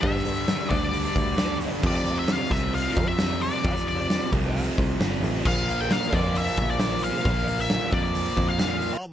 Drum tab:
CC |--------|x-------|--------|x-------|
HH |oooooooo|-ooooooo|oooooooo|-ooooooo|
SD |--o---o-|--o---o-|--o---o-|--o---o-|
BD |o--o-o--|o--o-o--|o--o-o--|o--o-o--|

CC |--------|
HH |oooooooo|
SD |--o---o-|
BD |o--o-o--|